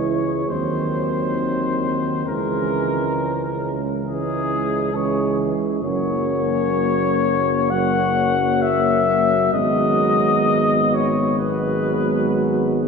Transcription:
Already playing: C#2 E3 G#3 E4 C#5
0.49 D#2 D#3 F#3 C4 C5
2.27 C#2 E3 G#3 C#4 A#4
4.05 E3 G#3 C#4 G#4
4.93 E3 G#3 C#4 C#5
5.82 F#1 F#3 A#3 C#4 C#5
7.71 F#3 A#3 C#4 F#5
8.62 E5
9.53 G#1 F#3 G#3 B3 D#5
10.95 C#5
11.37 F#3 G#3 B3 B4

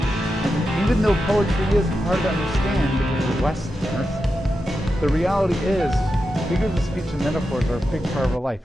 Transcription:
0.01 A1 A2 E3 A3 C#4 E4 A4, kick, crash
0.24 open hi-hat
0.35 snare
0.44 A1 A2 E3, snare, open hi-hat
0.66 C2 C3 G3 C4, open hi-hat
0.87 A1 A2 E3, kick, open hi-hat
1.07 A1 A2 E3 A3 C#4 E4 A4, kick, open hi-hat
1.28 A1 A2 E3, snare, open hi-hat
1.49 G1 G2 D3 G3, kick, open hi-hat
1.69 A1 A2 E3 A3 C#4 E4 G4, kick, open hi-hat
1.91 A1 A2 E3, open hi-hat
2.04 snare
2.12 A1 A2 E3 A3, snare, open hi-hat
2.33 open hi-hat
2.45 snare
2.54 C2 C3 G3 C4 G4 C5, kick, open hi-hat
2.75 G3 C4 G4 C5, kick, open hi-hat
2.97 kick
3.19 snare
3.30 snare
3.38 A1, kick, open hi-hat
3.60 open hi-hat
3.72 snare
3.81 A1 E5, snare, open hi-hat
4.03 C2, open hi-hat
4.24 A1, kick, open hi-hat
4.45 A1, kick, open hi-hat
4.66 A1 C#5, snare, open hi-hat
4.87 G1 B4, kick, open hi-hat
5.08 A1 A4, kick, open hi-hat
5.30 A1, open hi-hat
5.50 A1, snare, open hi-hat
5.72 open hi-hat
5.80 F#5
5.93 G1, kick, open hi-hat
6.07 A5
6.14 A1, kick, open hi-hat
6.23 F#5
6.35 E2 E5, snare, open hi-hat
6.50 C#5
6.56 kick, open hi-hat
6.62 E5
6.77 A1 C#5, kick, open hi-hat
6.92 B4
6.98 open hi-hat
7.07 A4
7.19 A1 C#5, snare, open hi-hat
7.41 C2, open hi-hat
7.53 snare
7.61 A1, kick, open hi-hat
7.82 A1, kick, open hi-hat
8.03 A1, snare, open hi-hat
8.24 G1, kick, open hi-hat

